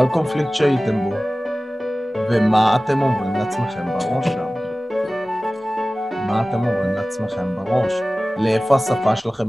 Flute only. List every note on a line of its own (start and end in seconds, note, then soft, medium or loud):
0.09 0.15 A5 loud
0.27 0.46 G5 loud
0.44 0.60 F#5 loud
0.61 0.80 F#5 loud
0.79 0.98 E5 loud
0.96 1.12 F#5 loud
1.13 1.77 D5 medium
2.16 2.33 C#5 loud
2.32 2.49 D5 loud
2.49 2.81 A5 loud
2.84 3.20 A5 loud
3.19 3.55 F#5 loud
3.53 3.72 A5 loud
3.71 3.89 G5 loud
3.88 4.56 F#5 loud
4.92 5.07 C#5 loud
5.09 5.24 D5 loud
5.26 5.41 A5 loud
5.43 5.49 A5 loud
5.61 5.92 A5 loud
5.95 6.10 F#5 loud
6.12 6.27 F#5 medium
6.29 6.44 E5 medium
6.46 6.65 F#5 loud
6.64 7.32 D5 loud
7.67 8.03 C#5 loud
8.02 8.38 D5 loud
8.37 8.55 A5 loud
8.54 8.70 F#5 loud
8.71 9.08 F#5 loud
9.06 9.20 E5 loud